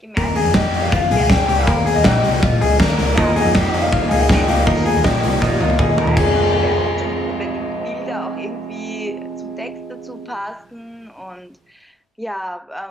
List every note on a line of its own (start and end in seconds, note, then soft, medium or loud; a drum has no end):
0.17 0.41 D#2 loud
0.17 0.36 A#4 medium
0.17 kick medium
0.17 closed hi-hat medium
0.36 0.55 G#4 medium
0.36 open hi-hat medium
0.45 1.12 F2 medium
0.54 0.90 G4 medium
0.54 0.81 D#5 medium
0.54 kick loud
0.54 snare loud
0.74 open hi-hat medium
0.83 0.92 F5 medium
0.92 1.11 F4 medium
0.92 1.22 F5 loud
0.92 kick medium
0.92 closed hi-hat medium
1.11 1.43 C#2 medium
1.11 1.46 G#4 medium
1.11 open hi-hat medium
1.21 1.31 G#5 loud
1.30 1.60 G5 loud
1.30 kick loud
1.30 snare loud
1.48 1.65 C#2 medium
1.48 1.67 G4 medium
1.48 open hi-hat medium
1.58 1.94 F5 loud
1.67 1.91 D#2 loud
1.67 1.85 A#4 medium
1.67 kick medium
1.67 closed hi-hat medium
1.86 2.04 G#4 medium
1.86 open hi-hat medium
1.95 2.04 D#2 medium
1.95 2.04 D#5 medium
2.04 2.21 A#1 medium
2.04 2.40 G4 medium
2.04 2.76 D#5 medium
2.04 kick loud
2.04 snare loud
2.04 closed hi-hat medium
2.24 2.40 C2 medium
2.24 open hi-hat medium
2.42 2.59 A#1 medium
2.42 2.61 F4 medium
2.42 kick loud
2.42 closed hi-hat medium
2.61 2.77 C#2 medium
2.61 2.80 G#4 medium
2.61 open hi-hat medium
2.80 2.96 D#2 medium
2.80 2.97 A#4 medium
2.80 kick loud
2.80 snare loud
2.80 closed hi-hat medium
2.98 3.14 C#2 medium
2.98 3.16 A#4 medium
2.98 open hi-hat medium
3.16 3.41 D#2 loud
3.16 3.36 D#3 medium
3.16 3.36 F3 medium
3.16 3.36 A#3 medium
3.16 3.35 D#4 loud
3.16 3.44 F4 loud
3.16 3.45 A#4 medium
3.16 3.35 A#4 medium
3.16 3.45 D#5 loud
3.16 kick medium
3.16 closed hi-hat medium
3.36 3.54 F3 soft
3.36 3.54 A#3 medium
3.36 3.55 D#4 medium
3.36 3.54 G#4 medium
3.36 open hi-hat medium
3.45 4.08 F2 medium
3.53 3.73 D#3 medium
3.53 3.74 F3 medium
3.53 3.73 A#3 medium
3.53 3.72 D#4 medium
3.53 3.82 F4 medium
3.53 3.90 G4 medium
3.53 3.82 A#4 medium
3.53 3.81 D#5 medium
3.53 3.82 D#5 medium
3.53 kick loud
3.53 snare loud
3.53 closed hi-hat medium
3.73 3.91 F3 soft
3.73 3.92 A#3 soft
3.73 3.92 D#4 medium
3.73 open hi-hat medium
3.82 3.91 F5 loud
3.91 4.11 D#3 medium
3.91 4.11 F3 medium
3.91 4.11 A#3 medium
3.91 4.09 D#4 medium
3.91 4.19 F4 medium
3.91 4.11 F4 medium
3.91 4.19 A#4 medium
3.91 4.20 D#5 medium
3.91 4.22 F5 loud
3.91 kick medium
3.91 closed hi-hat medium
4.10 4.43 C#2 medium
4.10 4.29 F3 soft
4.10 4.29 A#3 soft
4.10 4.29 D#4 medium
4.10 4.46 G#4 medium
4.10 open hi-hat medium
4.21 4.31 G#5 medium
4.28 4.48 D#3 medium
4.28 4.49 F3 medium
4.28 4.48 A#3 medium
4.28 4.47 D#4 medium
4.28 4.57 F4 medium
4.28 4.57 A#4 medium
4.28 4.57 D#5 medium
4.28 4.48 G5 loud
4.28 kick loud
4.28 snare loud
4.28 closed hi-hat medium
4.48 4.64 C#2 medium
4.48 4.66 F3 soft
4.48 4.66 A#3 soft
4.48 4.67 D#4 medium
4.48 4.67 G4 medium
4.48 5.01 F5 medium
4.48 open hi-hat medium
4.66 4.91 D#2 loud
4.66 4.86 D#3 medium
4.66 4.86 F3 medium
4.66 4.85 A#3 medium
4.66 4.84 D#4 medium
4.66 4.94 F4 loud
4.66 4.94 A#4 medium
4.66 4.85 A#4 medium
4.66 4.95 D#5 medium
4.66 kick loud
4.66 closed hi-hat medium
4.85 5.03 F3 soft
4.85 5.04 A#3 medium
4.85 5.04 D#4 medium
4.85 5.04 G#4 medium
4.85 open hi-hat medium
4.95 5.05 D#2 loud
5.03 5.20 A#1 medium
5.03 5.23 D#3 medium
5.03 5.23 F3 medium
5.03 5.23 A#3 medium
5.03 5.22 D#4 medium
5.03 5.31 F4 medium
5.03 5.40 G4 medium
5.03 5.32 A#4 medium
5.03 5.32 D#5 medium
5.03 kick loud
5.03 snare loud
5.23 5.39 C2 medium
5.23 5.41 F3 soft
5.23 5.42 A#3 medium
5.23 5.42 D#4 medium
5.23 open hi-hat medium
5.41 5.58 A#1 loud
5.41 5.60 D#3 medium
5.41 5.61 F3 medium
5.41 5.61 A#3 medium
5.41 5.60 D#4 medium
5.41 5.69 F4 medium
5.41 5.59 F4 medium
5.41 5.69 A#4 medium
5.41 5.70 D#5 medium
5.41 kick loud
5.41 snare soft
5.60 5.76 C#2 medium
5.60 5.78 F3 soft
5.60 5.79 A#3 medium
5.60 5.79 D#4 medium
5.60 5.79 F4 medium
5.60 high tom medium
5.70 high tom medium
5.79 5.95 D#2 medium
5.79 5.98 D#3 medium
5.79 5.98 F3 medium
5.79 5.97 A#3 medium
5.79 5.96 D#4 medium
5.79 6.07 F4 medium
5.79 5.97 G#4 medium
5.79 6.07 A#4 medium
5.79 6.07 D#5 medium
5.79 kick loud
5.79 mid tom medium
5.97 6.14 D#2 medium
5.97 6.17 F3 soft
5.97 6.17 A#3 medium
5.97 6.17 D#4 medium
5.97 6.16 A#4 medium
5.97 floor tom medium
6.07 floor tom medium
6.14 10.21 F1 medium
6.14 10.22 F2 medium
6.14 10.25 C3 medium
6.14 10.19 F4 medium
6.14 7.25 G#4 medium
6.14 10.22 G#4 medium
6.14 kick medium
6.14 crash medium
6.19 10.28 F3 medium
6.19 10.29 G#3 medium
6.19 10.32 C4 medium
6.19 10.24 C5 medium